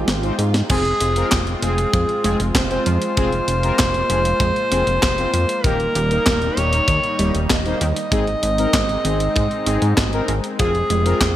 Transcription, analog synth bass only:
0.08 G#1
0.39 G#2
0.70 F1
1.01 F1
1.32 F1
1.62 F1
1.94 F2
2.24 F1
2.40 F1
2.55 F1
2.86 F2
3.17 F1
3.48 F1
3.80 F1
4.10 F1
4.40 F2
4.72 F1
4.87 F1
5.03 F1
5.34 F2
5.64 D#1
5.96 D#1
6.27 D#1
6.57 D#1
6.88 D#2
7.19 D#1
7.35 D#1
7.50 D#1
7.81 D#2
8.12 G#1
8.43 G#1
8.73 G#1
9.05 G#1
9.36 G#2
9.67 G#1
9.82 G#2
9.98 G#1
10.28 G#1
10.60 F1
10.90 F1
11.21 F1

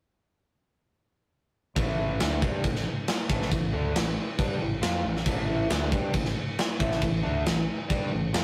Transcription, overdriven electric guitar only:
1.76 A2 E3 A3
2.20 D3 A3 D4
2.42 G3 D4 G4
2.64 A2 E3
3.29 A2 E3 A3
3.51 A2 E3
3.72 D3 A3 D4
3.94 A2 E3
4.39 G3 D4 G4
4.60 A2 E3
4.81 F3 C4 F4
5.04 A2 E3
5.25 A2 E3 A3
5.69 D3 A3 D4
5.90 G3 D4 G4
6.13 A2 E3
6.79 A2 E3 A3
7.01 A2 E3
7.22 D3 A3 D4
7.45 A2 E3
7.89 G3 D4 G4
8.12 A2 E3
8.33 F3 C4 F4

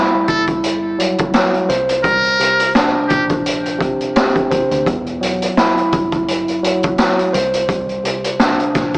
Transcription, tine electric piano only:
Already playing: E2 G3 E4
0.99 F#3
1.34 F#3
1.69 C5
2.04 C2
2.39 C3
2.76 D4
3.79 C3
4.16 C3
4.51 C5
4.87 E2
5.21 F#3
5.58 E4
6.63 F#3
6.99 F#3
7.33 C5
7.68 C2
8.04 C3
8.40 D4

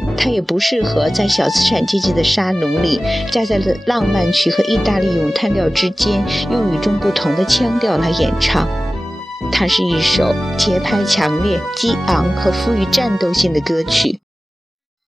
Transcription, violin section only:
0.59 E5
1.07 F#5
1.31 A5
2.52 D5
3.01 E5
3.27 C#5
4.00 D5
4.49 D5
4.99 C#5
6.00 D5
6.50 B5
6.99 A5
7.48 G5
7.95 A5
8.93 B5
9.90 D6
10.88 B5
11.87 C#6
12.86 A#5
13.85 B5

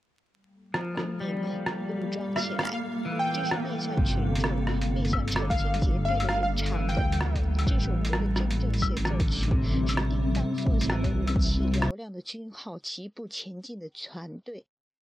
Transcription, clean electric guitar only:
0.74 F3
1.20 G3
3.05 E3
3.97 C3
5.36 D3
6.74 E3
7.67 E3
9.05 D3
9.51 C3
10.89 E3

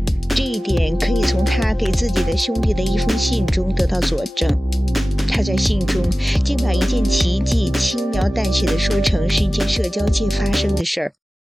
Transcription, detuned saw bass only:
Already playing: F1
0.69 C2
0.77 F1
1.16 D#1
1.24 C2
1.62 F1
2.55 C2
2.63 F1
3.02 D#1
3.10 C2
3.48 F1
4.41 C2
4.49 C2
4.88 A#1
4.96 G1
5.34 C2
5.66 G1
6.35 C2
6.74 A#1
6.82 G1
7.21 C2
8.14 G1
8.21 C2
8.60 A#1
8.68 G1
9.07 G1
10.00 D2
10.07 G1
10.46 F1
10.54 D2

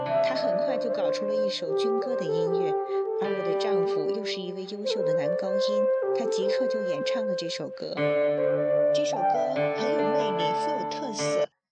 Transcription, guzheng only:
Already playing: G3 C4 D4
0.06 E3
3.24 G3
7.97 D3
9.56 D3
9.78 A3
9.99 D4
10.19 E4
10.39 A4
11.19 D3

